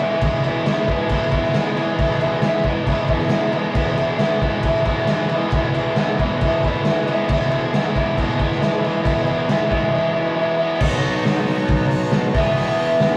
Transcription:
Already playing: E2
0.00 G#3 B3 E4, crash
0.04 E3
0.21 E2 B2 E3, kick, crash
0.26 G#3 B3 E4
0.44 G#3 B3 E4, crash
0.48 E3
0.66 E3 G#3, snare, crash
0.70 B3 E4
0.88 B2 E3 G#3 B3 E4, kick, crash
0.93 E2
1.09 E3 G#3 B3, kick, crash
1.15 E4
1.31 B2 E3 G#3 B3 E4, kick, crash
1.36 E2
1.43 snare
1.54 E3 G#3 B3, snare, crash
1.58 E4
1.77 G#3 B3 E4, crash
1.82 E3
1.99 E2 B2 E3 G#3 B3, kick, crash
2.03 E4
2.10 snare
2.21 G#3 B3 E4, crash
2.26 E3
2.42 E3 G#3, snare, crash
2.46 B3 E4
2.63 E4, kick, crash
2.68 E2 B2 E3 G#3 B3
2.87 E3 G#3, kick, crash
2.92 B3 E4
3.08 G#3 B3 E4, kick, crash
3.12 E2 B2 E3
3.19 snare
3.29 E3, snare, crash
3.33 G#3 B3 E4
3.52 G#3 B3 E4, crash
3.57 E3
3.73 E2 B2 E3 G#3 B3 E4, kick, crash
3.97 G#3 B3 E4, crash
4.01 E3
4.18 E3 G#3 B3, snare, crash
4.22 E4
4.42 G#3 B3 E4, kick, crash
4.46 E2 B2 E3
4.63 E3 G#3 B3, kick, crash
4.68 E4
4.85 E3 G#3 B3 E4, kick, crash
4.90 E2 B2
5.07 E3 G#3 B3, snare, crash
5.12 E4
5.29 E4, crash
5.34 E3 G#3 B3
5.51 E2 B2, kick, crash
5.55 E3 G#3 B3 E4
5.74 B3 E4, crash
5.79 E3 G#3
5.96 E3 G#3, snare, crash
6.01 B3 E4
6.19 E3 G#3 B3 E4, kick, crash
6.24 E2 B2
6.41 E3 G#3, kick, crash
6.46 B3 E4
6.64 E3 G#3 B3 E4, kick, crash
6.69 E2 B2
6.85 E3 G#3 B3, snare, crash
6.90 E4
7.08 B3 E4, crash
7.13 E3 G#3
7.29 E2 B2 E3, kick, crash
7.33 G#3 B3 E4
7.41 snare
7.51 G#3 B3 E4, crash
7.56 E3
7.74 E3 G#3 B3, snare, crash
7.80 E4
7.96 B2 E3 G#3 B3 E4, kick, crash
8.00 E2
8.17 E3 G#3 B3, kick, crash
8.23 E4
8.38 E3 G#3 B3 E4, kick, crash
8.42 E2 B2
8.52 snare
8.59 E3 G#3 B3, snare
8.63 E4, crash
8.79 G#3 B3 E4
8.84 E3, crash
9.00 E2 B2 E3 G#3 B3
9.05 E4, kick, crash
9.24 G#3 B3 E4, crash
9.29 E3
9.47 E3 G#3 B3, snare, crash
9.52 E4
9.69 B2 E3 G#3 B3 E4, kick, crash
9.74 E2
9.92 E3 G#3 B3
9.96 E4
10.13 E2 B2 E3 G#3 B3 E4
10.36 E3 G#3
10.40 B3 E4
10.58 G#3 B3 E4
10.62 E3
10.79 B2 F#3 B3 D#4, kick, crash
10.83 F#4
11.03 open hi-hat
11.25 snare, open hi-hat
11.37 snare
11.48 open hi-hat
11.68 kick, open hi-hat
11.91 open hi-hat
12.12 snare, open hi-hat
12.34 E2 B2 E3 B3 E4, kick, open hi-hat
12.38 G#4
12.57 open hi-hat
12.79 open hi-hat
13.00 snare, open hi-hat

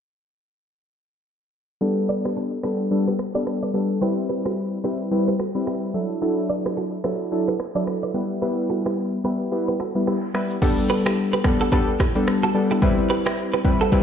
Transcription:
1.81 G3 B3 D4 A4, shaker
1.97 shaker
2.09 B4 D5, shaker
2.25 G4 B4, finger snap, cross-stick
2.37 D4 A4
2.63 G3 B3 D4 G4 A4 B4, finger snap, cross-stick
2.81 shaker
2.91 G3 B3 D4 A4, shaker
3.06 G4 B4, shaker
3.19 finger snap, cross-stick
3.34 G3 B3 D4 A4 B4 D5, shaker
3.47 finger snap, cross-stick
3.63 B4 D5
3.74 G3 B3 D4 G4 A4 B4
3.90 shaker
4.01 G3 C4 E4 G4 B4 C5
4.17 shaker
4.29 G4 B4
4.44 F#4 A4, finger snap, cross-stick, shaker
4.57 shaker
4.73 shaker
4.84 G3 C4 E4 G4 B4
5.01 shaker
5.11 G3 C4 E4 B4, shaker
5.27 G4 B4, shaker
5.39 F#4 A4, finger snap, cross-stick
5.55 G3 C4 E4 B4, shaker
5.67 E4 G4, finger snap, cross-stick
5.82 shaker
5.94 F#3 D4 E4 A4
6.10 shaker
6.21 F#3 D4 E4 A4, shaker
6.38 shaker
6.49 B4 D5, shaker
6.64 G4 B4, finger snap, cross-stick, shaker
6.77 F#4 A4, shaker
6.93 shaker
7.04 F#3 D4 E4 G4 A4 B4, finger snap, cross-stick
7.21 shaker
7.31 F#3 D4 E4 A4
7.47 G4 B4, shaker
7.60 finger snap, cross-stick
7.75 F#3 D4 E4 A4 B4 D5, shaker
7.87 finger snap, cross-stick
8.03 B4 D5
8.14 G3 B3 E4 G4 B4, shaker
8.30 shaker
8.42 G3 B3 E4 G4 B4, shaker
8.58 shaker
8.70 F#4 A4
8.84 E4 G4, finger snap, cross-stick, shaker
8.97 shaker
9.13 shaker
9.24 G3 B3 E4 G4 B4
9.42 shaker
9.52 G3 B3 E4 B4, shaker
9.68 G4 B4
9.80 F#4 A4, finger snap, cross-stick
9.95 G3 B3 E4 B4, shaker
10.07 E4 G4, finger snap, cross-stick
10.23 shaker
10.34 G3 B3 E4 B4, finger snap, cross-stick, shaker
10.50 shaker
10.62 G3 B3 D4 A4, kick, crash, shaker
10.78 shaker
10.90 G4 B4, shaker
11.04 E4 G4, finger snap, cross-stick, shaker
11.17 shaker
11.33 G4 B4, shaker
11.43 G3 B3 D4 A4, finger snap, kick, cross-stick, shaker
11.61 F#4 A4, shaker
11.72 G3 B3 D4 G4 A4 B4, kick, shaker
11.87 shaker
11.99 E4 G4, finger snap, kick, cross-stick, shaker
12.15 G3 B3 D4 A4, shaker
12.27 finger snap, cross-stick, shaker
12.43 F#4 A4, shaker
12.54 G3 B3 D4 A4, shaker
12.70 E4 G4, shaker
12.82 G3 C4 E4 B4, kick, shaker
12.98 shaker
13.10 G4 B4, shaker
13.25 E4 G4, finger snap, cross-stick, shaker
13.37 shaker
13.54 G4 B4, shaker
13.64 G3 C4 E4 B4, kick, shaker
13.81 F#4 A4, shaker
13.92 G3 C4 E4 G4 B4, kick, shaker

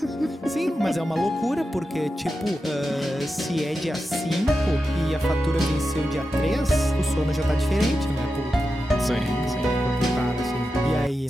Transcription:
Already playing: C#3
0.05 C#3 F#3 A#3 F4
0.42 C#3 F#3 A#3 F4 C#5
0.79 C#3 F#3 A#3 F4 F5
1.16 C#3 F#3 A#3 F4 G#5
1.53 C#3 F#3 A#3 F4
1.89 C#3 F#3 A#3 F4
2.26 D#2 D#3 F#3 A#3 D#4 F#4 F#5, snare
2.45 snare
2.63 F#3 A#3 D#4, snare
2.82 snare
3.00 F#3 A#3 D#4, snare
3.19 snare
3.37 F#3 A#3 D#4, snare
3.56 snare
3.74 F#3 A#3 D#4, snare
3.93 snare
4.11 F#3 A#3 D#4 F5, snare
4.30 snare
4.47 C#2 C#3 G#3 C#4 D#4 G#4 C#5 D#5 C#6, kick, crash
4.84 G#3 C#4 D#4 G#4, ride
5.21 C#2 G#3 C#4 D#4 G#4 B4, ride
5.58 C#3 G#3 C#4 D#4 G#4, snare, ride
5.95 G#3 C#4 D#4 G#4, ride
6.32 B1 G#3 C#4 D#4 G#4 C#5, ride
6.69 C#2 C#3 G#3 C#4 D#4 G#4 D#5 B5, kick, ride
7.06 G#3 C#4 D#4 G#4, ride
7.42 C#2 G#3 C#4 D#4 G#4, ride
7.79 C#3 G#3 C#4 D#4 G#4, snare, ride
8.16 G#3 C#4 D#4 G#4, ride
8.53 A#1 G#3 C#4 D#4 G#4 F5, kick, ride
8.90 B1 B2 D#3 F#3 G#3 B3 D#4 F#4 G#4 D#5 F#5, kick, ride
9.27 F#3 G#3 B3 D#4 F#4 G#4, ride
9.63 B1 F#3 G#3 B3 D#4 F#4 G#4 B4, ride
10.00 B2 D#3 F#3 G#3 B3 D#4 F#4 G#4, snare, ride
10.37 F#3 G#3 B3 D#4 F#4 G#4, ride
10.73 A#1 F#3 G#3 B3 D#4 F#4 G#4 C#5, ride

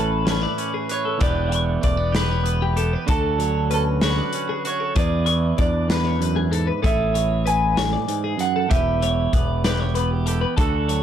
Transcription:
Already playing: A1 A2 E3 C#4 E4 A4 B4
0.25 C#4 B4 C#5, snare, closed hi-hat
0.42 E4 D5
0.58 C#4, closed hi-hat
0.74 G#4
0.89 B4 C#5, closed hi-hat
1.05 A4
1.18 E1 E2 E3 B3 D4 G4 D5, kick, closed hi-hat
1.22 B4
1.49 E3 C#6, closed hi-hat
1.81 E1 A3 D5, kick, closed hi-hat
1.97 B3
2.12 G4 B4, snare, closed hi-hat
2.31 C#5
2.43 B3 B4, closed hi-hat
2.62 G4
2.76 G4 A4, closed hi-hat
2.93 B4
3.07 D2 D3 F#4 A4, kick, closed hi-hat
3.38 F#3 C#5, closed hi-hat
3.71 C#4 A4 B4, closed hi-hat
4.01 F#4 C#5, snare, closed hi-hat
4.06 B4
4.18 D5
4.33 C#4, closed hi-hat
4.49 G#4
4.65 F#4 C#5, closed hi-hat
4.80 A4
4.95 E2 G#4 B4 D5, kick, closed hi-hat
5.26 E3 C#6, closed hi-hat
5.58 E2 D4 D5, kick, closed hi-hat
5.89 E2 B4, snare, closed hi-hat
6.05 C#5
6.19 F#2 B4, closed hi-hat
6.36 G#4
6.50 G#2 A4, closed hi-hat
6.67 B4
6.82 A1 A2 G#4 A4 E5, kick, closed hi-hat
7.14 E3 C#5, closed hi-hat
7.46 B4 G#5, closed hi-hat
7.77 A2 C#5, snare, closed hi-hat
7.93 D5
8.08 G#2, closed hi-hat
8.24 G#4
8.38 F#2 F#5, closed hi-hat
8.56 A4
8.69 E1 E2 G4 B4 E5, kick, closed hi-hat
9.01 E3 C#5, closed hi-hat
9.33 E1 B3 D5, kick, closed hi-hat
9.64 G4 B4, snare, closed hi-hat
9.80 C#5
9.95 B3 B4, closed hi-hat
10.11 G4
10.26 G4 A4, closed hi-hat
10.41 B4
10.57 D2 D3 F#4 A4, kick, closed hi-hat
10.88 F#3 C#5, closed hi-hat

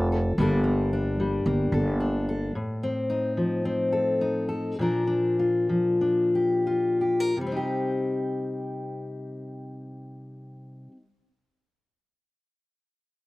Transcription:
Already playing: F1 F3 C4 F4 A4
0.12 A4
0.38 G1 G2 G3 A#3 D4 A4
0.64 A#3
0.93 D4
1.20 G3
1.46 G1 A#3
1.72 G1 A4
2.00 D4
2.29 A4
2.55 A2
2.83 C4
3.10 D#4
3.37 F3
3.65 C4
3.92 A4
4.21 D#4
4.49 A4
4.79 A#2 F3 D4 F4 A#4
5.07 D4
5.39 F4
5.69 F3
6.01 D4
6.35 G4
6.67 F4
7.01 G4
7.20 A#4
7.37 C3
7.41 G3
7.46 C4
7.52 D#4
7.56 G4

